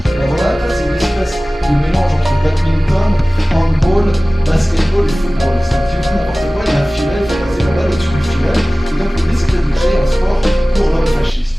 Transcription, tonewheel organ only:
\new Staff \with { instrumentName = "Tonewheel organ" } { \time 12/8 \key ees \major \tempo 4. = 64 <d' f' aes' bes'>1. | <bes des' f' g'>1. | <bes des' f' g'>1. | }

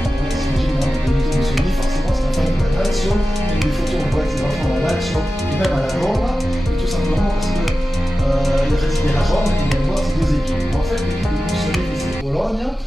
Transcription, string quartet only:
\new Staff \with { instrumentName = "String quartet" } { \time 4/4 \key f \minor \tempo 4 = 118 << { g'1 | g'1 | aes'1 | ees'1 |
f'1 | g'1 | } \\ { <ees ees'>1 | <aes f'>1~ | <aes f'>1 | <f c'>1~ |
<f c'>1 | <aes f'>1 | } >> }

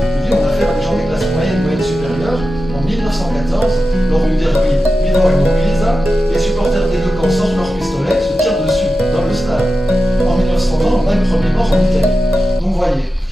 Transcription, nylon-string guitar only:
\new Staff \with { instrumentName = "Nylon-string guitar" } { \clef bass \time 3/4 \key b \mixolydian \tempo 4 = 100 b,8 gis8 gis'8 gis8 b,8 fis8 | e8 b8 cis'8 b8 cis'8 b8 | b,8 fis8 dis'4 fis'8 fis8 | e8 b8 e4 b8 e8 |
fis8 cis'8 e'4 cis'8 e'8 | b,8 gis8 b,8 fis8 b4 | dis'8 fis8 b,8 fis8 b4 | }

